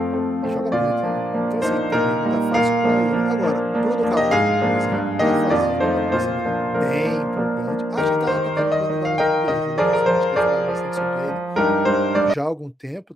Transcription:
0.00 0.14 F2 soft
0.00 0.13 F3 soft
0.00 0.13 A3 soft
0.00 0.14 C4 soft
0.00 0.40 A4 soft
0.00 0.15 C5 medium
0.00 0.43 F5 medium
0.00 0.15 G5 medium
0.13 0.41 F3 soft
0.13 0.41 A3 soft
0.13 0.41 C4 soft
0.42 0.70 F3 soft
0.42 0.71 A3 soft
0.42 0.71 C4 soft
0.72 1.03 A#2 soft
0.72 1.59 F4 medium
0.72 1.63 D5 medium
1.03 1.30 F3 soft
1.03 1.31 A#3 soft
1.03 1.31 D4 soft
1.34 1.61 F3 soft
1.34 1.61 A#3 soft
1.34 1.61 D4 soft
1.62 1.90 F3 soft
1.62 1.90 A#3 soft
1.62 1.90 D4 soft
1.62 1.91 D#4 medium
1.62 1.92 C5 medium
1.92 2.23 A#2 medium
1.92 2.24 D#4 medium
1.92 2.53 A#4 medium
2.25 2.52 G3 soft
2.25 2.52 A#3 soft
2.25 2.53 D#4 soft
2.54 2.84 A#2 medium
2.54 4.15 A#4 medium
2.54 4.18 F5 loud
2.84 3.11 F3 medium
2.84 3.11 A#3 soft
2.84 3.12 D4 medium
3.12 3.40 F3 soft
3.12 3.41 A#3 soft
3.12 3.41 D4 medium
3.42 3.70 F3 medium
3.42 3.71 A#3 medium
3.42 3.71 D4 medium
3.74 4.01 F3 medium
3.74 4.01 A#3 medium
3.74 4.01 D4 medium
4.03 4.30 F3 medium
4.03 4.30 A#3 soft
4.03 4.31 D4 medium
4.17 4.32 G4 medium
4.17 4.32 D#5 medium
4.31 4.61 G#2 medium
4.31 5.17 G#4 medium
4.31 5.21 F5 loud
4.61 4.88 F3 medium
4.61 4.89 A#3 soft
4.61 4.89 D4 medium
4.92 5.21 G2 medium
5.19 5.48 D#3 soft
5.19 5.49 A#3 medium
5.19 5.49 D#4 medium
5.19 5.49 G4 medium
5.19 5.51 D#5 medium
5.50 5.81 F2 medium
5.50 5.80 F4 medium
5.50 5.82 D5 medium
5.80 6.09 F3 soft
5.80 6.09 A3 soft
5.80 6.10 D#4 medium
5.80 6.10 C5 medium
6.12 6.43 A#2 soft
6.12 6.71 F4 medium
6.12 6.74 C5 medium
6.45 6.72 F3 soft
6.45 6.72 A#3 soft
6.45 6.72 D4 soft
6.74 7.03 F3 soft
6.74 7.03 A#3 soft
6.74 7.05 D4 soft
6.74 7.68 A#4 medium
7.06 7.34 F3 soft
7.06 7.34 A#3 soft
7.06 7.34 D4 soft
7.36 7.64 F3 soft
7.36 7.65 A#3 soft
7.36 7.65 D4 soft
7.67 7.95 F3 soft
7.67 7.96 A#3 soft
7.67 7.96 D4 soft
7.97 8.27 D#3 medium
7.97 8.26 D#4 medium
7.97 8.26 G4 medium
7.97 8.28 A#4 medium
8.27 8.57 D#3 soft
8.27 8.58 C5 medium
8.57 8.88 D#3 soft
8.57 8.73 D5 medium
8.72 9.03 D#5 medium
8.90 9.18 D#3 soft
9.05 9.20 F5 medium
9.18 9.47 D#3 medium
9.18 9.47 A#4 medium
9.18 9.46 D#5 medium
9.18 9.49 G5 medium
9.48 9.78 D#3 medium
9.48 9.78 D#5 medium
9.78 10.06 F3 medium
9.78 9.93 G#4 medium
9.78 9.92 A#4 medium
9.78 9.93 D5 medium
9.93 10.08 A#4 medium
10.06 10.35 F3 medium
10.06 10.37 C5 medium
10.36 10.66 F3 medium
10.36 11.23 G#4 medium
10.36 11.23 A#4 medium
10.36 11.26 D5 medium
10.68 10.95 F3 medium
10.97 11.26 F3 medium
11.28 11.56 F3 medium
11.56 11.84 G2 medium
11.56 11.84 D#4 medium
11.56 11.84 G4 medium
11.56 11.86 A#4 medium
11.85 12.14 G2 medium
11.85 12.15 C5 medium
12.15 12.34 G2 medium
12.15 12.30 D5 medium
12.30 12.34 D#5 medium

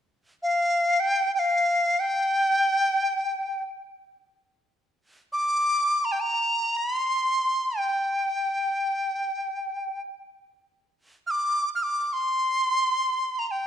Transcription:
0.43 1.01 F5 medium
1.00 1.34 G5 medium
1.34 1.40 G5 medium
1.39 2.01 F5 medium
2.00 3.63 G5 medium
5.33 6.06 D6 medium
6.05 6.13 A#5 medium
6.12 6.23 G5 medium
6.21 6.78 A#5 medium
6.77 6.97 B5 medium
6.97 7.79 C6 medium
7.78 10.01 G5 medium
11.27 11.70 D6 medium
11.27 11.32 F6 medium
11.75 11.84 F6 medium
11.83 12.06 D6 medium
12.06 12.14 D6 medium
12.13 13.40 C6 medium
13.39 13.47 A#5 soft
13.47 13.67 G5 medium
13.47 13.52 A#5 medium

